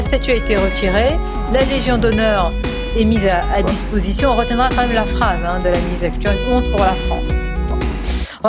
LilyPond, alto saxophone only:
\new Staff \with { instrumentName = "Alto saxophone" } { \time 4/4 \key gis \phrygian \tempo 4 = 116 cis''2 gis'4 fis'8. r16 | b'4 b'4 fis'8 gis'4 r8 | b'4 b'4 fis'8 gis'4 r8 | b'4 b'4 fis'8 gis'4 r8 | }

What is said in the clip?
statue a été retirée. La Légion d'honneur est mise à, disposition. On retiendra quand même la phrase hein, de la ministre de la Culture, une honte pour la France. On